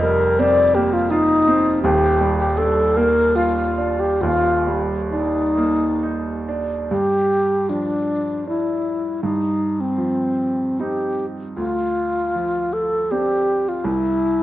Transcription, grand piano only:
0, 0, Header, 1, 2, 480
1, 0, Start_track
1, 0, Key_signature, -2, "minor"
1, 0, Tempo, 731707
1, 1208, Time_signature, 3, 2, 24, 8
1, 1696, Tempo, 790514
1, 2176, Tempo, 855920
1, 2656, Tempo, 890208
1, 4096, Tempo, 784314
1, 5056, Tempo, 748130
1, 6016, Tempo, 818554
1, 6496, Tempo, 780234
1, 7456, Tempo, 748130
1, 8788, End_track
2, 0, Start_track
2, 0, Title_t, "Grand piano"
2, 0, Program_c, 0, 0
2, 0, Control_c, 0, 64, 127
2, 0, Note_on_c, 0, 29, 76
2, 0, Note_on_c, 0, 41, 78
2, 14, Note_on_c, 0, 55, 60
2, 256, Note_on_c, 0, 60, 67
2, 401, Note_off_c, 0, 55, 0
2, 492, Note_on_c, 0, 58, 68
2, 636, Note_off_c, 0, 60, 0
2, 732, Note_on_c, 0, 65, 66
2, 872, Note_off_c, 0, 58, 0
2, 968, Note_on_c, 0, 60, 64
2, 1113, Note_off_c, 0, 65, 0
2, 1177, Note_off_c, 0, 29, 0
2, 1182, Note_off_c, 0, 41, 0
2, 1205, Note_on_c, 0, 27, 81
2, 1208, Note_off_c, 0, 60, 0
2, 1209, Note_on_c, 0, 39, 75
2, 1220, Control_c, 0, 64, 0
2, 1333, Control_c, 0, 64, 127
2, 1449, Note_on_c, 0, 55, 60
2, 1700, Note_on_c, 0, 62, 62
2, 1836, Note_off_c, 0, 55, 0
2, 1929, Note_on_c, 0, 58, 68
2, 2079, Note_off_c, 0, 62, 0
2, 2175, Note_on_c, 0, 65, 61
2, 2315, Note_off_c, 0, 58, 0
2, 2403, Note_on_c, 0, 62, 58
2, 2555, Note_off_c, 0, 65, 0
2, 2632, Note_off_c, 0, 27, 0
2, 2634, Note_off_c, 0, 39, 0
2, 2645, Note_on_c, 0, 27, 65
2, 2653, Note_off_c, 0, 62, 0
2, 2654, Note_on_c, 0, 39, 70
2, 2668, Control_c, 0, 64, 0
2, 2778, Control_c, 0, 64, 127
2, 2892, Note_on_c, 0, 55, 56
2, 3138, Note_on_c, 0, 62, 55
2, 3282, Note_off_c, 0, 55, 0
2, 3380, Note_on_c, 0, 58, 60
2, 3526, Note_off_c, 0, 62, 0
2, 3625, Note_on_c, 0, 63, 53
2, 3769, Note_off_c, 0, 58, 0
2, 3871, Note_on_c, 0, 62, 58
2, 4008, Note_off_c, 0, 63, 0
2, 4069, Note_off_c, 0, 27, 0
2, 4073, Note_off_c, 0, 39, 0
2, 4098, Note_off_c, 0, 62, 0
2, 4102, Note_on_c, 0, 43, 59
2, 4104, Control_c, 0, 64, 0
2, 4210, Control_c, 0, 64, 127
2, 4583, Note_on_c, 0, 53, 45
2, 5058, Note_on_c, 0, 62, 45
2, 5349, Note_off_c, 0, 53, 0
2, 5513, Note_off_c, 0, 62, 0
2, 5515, Note_off_c, 0, 43, 0
2, 5544, Note_on_c, 0, 43, 58
2, 5548, Control_c, 0, 64, 0
2, 5645, Control_c, 0, 64, 127
2, 6022, Note_on_c, 0, 53, 46
2, 6501, Note_on_c, 0, 60, 40
2, 6508, Note_on_c, 0, 63, 48
2, 6786, Note_off_c, 0, 53, 0
2, 6953, Note_off_c, 0, 43, 0
2, 6953, Note_off_c, 0, 60, 0
2, 6956, Note_off_c, 0, 63, 0
2, 6976, Note_on_c, 0, 38, 59
2, 6985, Control_c, 0, 64, 0
2, 7086, Control_c, 0, 64, 127
2, 7461, Note_on_c, 0, 53, 51
2, 7950, Note_on_c, 0, 60, 44
2, 7951, Note_on_c, 0, 62, 49
2, 8231, Note_off_c, 0, 53, 0
2, 8393, Note_off_c, 0, 38, 0
2, 8397, Note_off_c, 0, 60, 0
2, 8398, Note_off_c, 0, 62, 0
2, 8417, Note_on_c, 0, 36, 60
2, 8429, Control_c, 0, 64, 0
2, 8530, Control_c, 0, 64, 127
2, 8788, Note_off_c, 0, 36, 0
2, 8788, End_track
0, 0, End_of_file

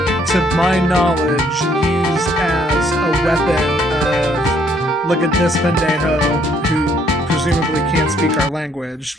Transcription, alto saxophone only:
0, 0, Header, 1, 2, 480
1, 0, Start_track
1, 0, Tempo, 438276
1, 73, Time_signature, 4, 2, 24, 8
1, 9297, End_track
2, 0, Start_track
2, 0, Title_t, "Alto saxophone"
2, 0, Program_c, 0, 65
2, 90, Note_on_c, 0, 69, 83
2, 194, Note_off_c, 0, 69, 0
2, 329, Note_on_c, 0, 69, 88
2, 1240, Note_off_c, 0, 69, 0
2, 1774, Note_on_c, 0, 65, 67
2, 1880, Note_off_c, 0, 65, 0
2, 1910, Note_on_c, 0, 67, 82
2, 2394, Note_on_c, 0, 69, 91
2, 2411, Note_off_c, 0, 67, 0
2, 2976, Note_off_c, 0, 69, 0
2, 3012, Note_on_c, 0, 65, 79
2, 3211, Note_off_c, 0, 65, 0
2, 3246, Note_on_c, 0, 65, 80
2, 3448, Note_off_c, 0, 65, 0
2, 3480, Note_on_c, 0, 65, 84
2, 3685, Note_off_c, 0, 65, 0
2, 3722, Note_on_c, 0, 67, 85
2, 3926, Note_off_c, 0, 67, 0
2, 3955, Note_on_c, 0, 69, 95
2, 4386, Note_off_c, 0, 69, 0
2, 4442, Note_on_c, 0, 72, 96
2, 4796, Note_on_c, 0, 67, 87
2, 4812, Note_off_c, 0, 72, 0
2, 5617, Note_off_c, 0, 67, 0
2, 9297, End_track
0, 0, End_of_file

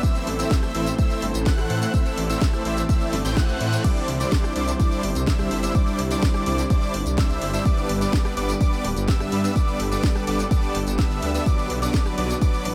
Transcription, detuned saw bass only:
0, 0, Header, 1, 2, 480
1, 0, Start_track
1, 0, Key_signature, 1, "major"
1, 0, Tempo, 476190
1, 34, Time_signature, 4, 2, 24, 8
1, 12842, End_track
2, 0, Start_track
2, 0, Title_t, "Detuned saw bass"
2, 0, Program_c, 0, 39
2, 274, Note_on_c, 0, 33, 102
2, 440, Note_off_c, 0, 33, 0
2, 752, Note_on_c, 0, 33, 90
2, 919, Note_off_c, 0, 33, 0
2, 1234, Note_on_c, 0, 31, 82
2, 1317, Note_off_c, 0, 31, 0
2, 1353, Note_on_c, 0, 33, 92
2, 1519, Note_off_c, 0, 33, 0
2, 1593, Note_on_c, 0, 33, 84
2, 1676, Note_off_c, 0, 33, 0
2, 1714, Note_on_c, 0, 45, 100
2, 1880, Note_off_c, 0, 45, 0
2, 2193, Note_on_c, 0, 33, 98
2, 2359, Note_off_c, 0, 33, 0
2, 2675, Note_on_c, 0, 33, 84
2, 2840, Note_off_c, 0, 33, 0
2, 3154, Note_on_c, 0, 31, 82
2, 3237, Note_off_c, 0, 31, 0
2, 3274, Note_on_c, 0, 33, 91
2, 3440, Note_off_c, 0, 33, 0
2, 3514, Note_on_c, 0, 33, 88
2, 3597, Note_off_c, 0, 33, 0
2, 3635, Note_on_c, 0, 45, 96
2, 3800, Note_off_c, 0, 45, 0
2, 4114, Note_on_c, 0, 36, 101
2, 4280, Note_off_c, 0, 36, 0
2, 4594, Note_on_c, 0, 36, 88
2, 4760, Note_off_c, 0, 36, 0
2, 5074, Note_on_c, 0, 31, 80
2, 5157, Note_off_c, 0, 31, 0
2, 5194, Note_on_c, 0, 36, 89
2, 5360, Note_off_c, 0, 36, 0
2, 5434, Note_on_c, 0, 36, 85
2, 5517, Note_off_c, 0, 36, 0
2, 5554, Note_on_c, 0, 31, 98
2, 5720, Note_off_c, 0, 31, 0
2, 6036, Note_on_c, 0, 36, 98
2, 6201, Note_off_c, 0, 36, 0
2, 6516, Note_on_c, 0, 36, 88
2, 6681, Note_off_c, 0, 36, 0
2, 6996, Note_on_c, 0, 31, 82
2, 7078, Note_off_c, 0, 31, 0
2, 7116, Note_on_c, 0, 36, 85
2, 7281, Note_off_c, 0, 36, 0
2, 7355, Note_on_c, 0, 36, 84
2, 7438, Note_off_c, 0, 36, 0
2, 7476, Note_on_c, 0, 31, 94
2, 7641, Note_off_c, 0, 31, 0
2, 7956, Note_on_c, 0, 31, 99
2, 8121, Note_off_c, 0, 31, 0
2, 8436, Note_on_c, 0, 31, 87
2, 8601, Note_off_c, 0, 31, 0
2, 8915, Note_on_c, 0, 26, 80
2, 8998, Note_off_c, 0, 26, 0
2, 9035, Note_on_c, 0, 31, 87
2, 9200, Note_off_c, 0, 31, 0
2, 9274, Note_on_c, 0, 31, 86
2, 9357, Note_off_c, 0, 31, 0
2, 9394, Note_on_c, 0, 43, 101
2, 9560, Note_off_c, 0, 43, 0
2, 9874, Note_on_c, 0, 31, 102
2, 10040, Note_off_c, 0, 31, 0
2, 10354, Note_on_c, 0, 31, 88
2, 10520, Note_off_c, 0, 31, 0
2, 10835, Note_on_c, 0, 31, 102
2, 10918, Note_off_c, 0, 31, 0
2, 10954, Note_on_c, 0, 31, 98
2, 11120, Note_off_c, 0, 31, 0
2, 11194, Note_on_c, 0, 31, 94
2, 11277, Note_off_c, 0, 31, 0
2, 11314, Note_on_c, 0, 38, 86
2, 11480, Note_off_c, 0, 38, 0
2, 11795, Note_on_c, 0, 35, 99
2, 11960, Note_off_c, 0, 35, 0
2, 12274, Note_on_c, 0, 35, 88
2, 12440, Note_off_c, 0, 35, 0
2, 12754, Note_on_c, 0, 33, 80
2, 12837, Note_off_c, 0, 33, 0
2, 12842, End_track
0, 0, End_of_file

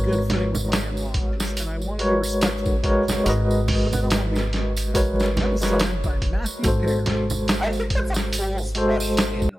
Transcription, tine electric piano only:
0, 0, Header, 1, 2, 480
1, 0, Start_track
1, 0, Key_signature, 5, "minor"
1, 0, Tempo, 845070
1, 1852, Time_signature, 4, 2, 24, 8
1, 5391, End_track
2, 0, Start_track
2, 0, Title_t, "Tine electric piano"
2, 0, Program_c, 0, 4
2, 0, Note_on_c, 0, 56, 76
2, 0, Note_on_c, 0, 66, 64
2, 0, Note_on_c, 0, 70, 72
2, 0, Note_on_c, 0, 71, 68
2, 0, Note_on_c, 0, 73, 87
2, 1104, Note_off_c, 0, 56, 0
2, 1108, Note_off_c, 0, 66, 0
2, 1111, Note_off_c, 0, 70, 0
2, 1115, Note_off_c, 0, 71, 0
2, 1118, Note_off_c, 0, 73, 0
2, 1128, Note_on_c, 0, 56, 81
2, 1131, Note_on_c, 0, 66, 75
2, 1135, Note_on_c, 0, 70, 76
2, 1138, Note_on_c, 0, 71, 79
2, 1143, Note_on_c, 0, 73, 97
2, 1586, Note_off_c, 0, 56, 0
2, 1588, Note_off_c, 0, 66, 0
2, 1589, Note_off_c, 0, 70, 0
2, 1591, Note_off_c, 0, 71, 0
2, 1594, Note_off_c, 0, 73, 0
2, 1608, Note_on_c, 0, 56, 86
2, 1612, Note_on_c, 0, 66, 81
2, 1616, Note_on_c, 0, 70, 85
2, 1619, Note_on_c, 0, 71, 77
2, 1623, Note_on_c, 0, 73, 101
2, 1826, Note_off_c, 0, 56, 0
2, 1828, Note_off_c, 0, 66, 0
2, 1830, Note_off_c, 0, 70, 0
2, 1832, Note_off_c, 0, 71, 0
2, 1833, Note_off_c, 0, 73, 0
2, 1840, Note_on_c, 0, 56, 83
2, 1849, Note_on_c, 0, 66, 78
2, 1855, Note_on_c, 0, 70, 81
2, 1864, Note_on_c, 0, 71, 81
2, 1869, Note_on_c, 0, 75, 98
2, 2782, Note_off_c, 0, 56, 0
2, 2786, Note_off_c, 0, 66, 0
2, 2790, Note_off_c, 0, 70, 0
2, 2794, Note_off_c, 0, 71, 0
2, 2797, Note_off_c, 0, 75, 0
2, 2806, Note_on_c, 0, 56, 83
2, 2809, Note_on_c, 0, 66, 75
2, 2813, Note_on_c, 0, 70, 72
2, 2817, Note_on_c, 0, 71, 76
2, 2822, Note_on_c, 0, 73, 85
2, 3155, Note_off_c, 0, 56, 0
2, 3157, Note_off_c, 0, 66, 0
2, 3159, Note_off_c, 0, 70, 0
2, 3161, Note_off_c, 0, 71, 0
2, 3163, Note_off_c, 0, 73, 0
2, 3187, Note_on_c, 0, 56, 95
2, 3191, Note_on_c, 0, 66, 86
2, 3195, Note_on_c, 0, 70, 86
2, 3197, Note_on_c, 0, 71, 92
2, 3202, Note_on_c, 0, 73, 99
2, 3293, Note_off_c, 0, 56, 0
2, 3295, Note_off_c, 0, 66, 0
2, 3297, Note_off_c, 0, 70, 0
2, 3298, Note_off_c, 0, 71, 0
2, 3300, Note_off_c, 0, 73, 0
2, 3763, Note_on_c, 0, 56, 79
2, 3773, Note_on_c, 0, 66, 74
2, 3782, Note_on_c, 0, 69, 73
2, 3792, Note_on_c, 0, 72, 83
2, 4944, Note_off_c, 0, 56, 0
2, 4948, Note_off_c, 0, 66, 0
2, 4953, Note_off_c, 0, 69, 0
2, 4958, Note_off_c, 0, 72, 0
2, 4970, Note_on_c, 0, 56, 90
2, 4975, Note_on_c, 0, 66, 80
2, 4980, Note_on_c, 0, 69, 79
2, 4986, Note_on_c, 0, 72, 97
2, 5391, Note_off_c, 0, 56, 0
2, 5391, Note_off_c, 0, 66, 0
2, 5391, Note_off_c, 0, 69, 0
2, 5391, Note_off_c, 0, 72, 0
2, 5391, End_track
0, 0, End_of_file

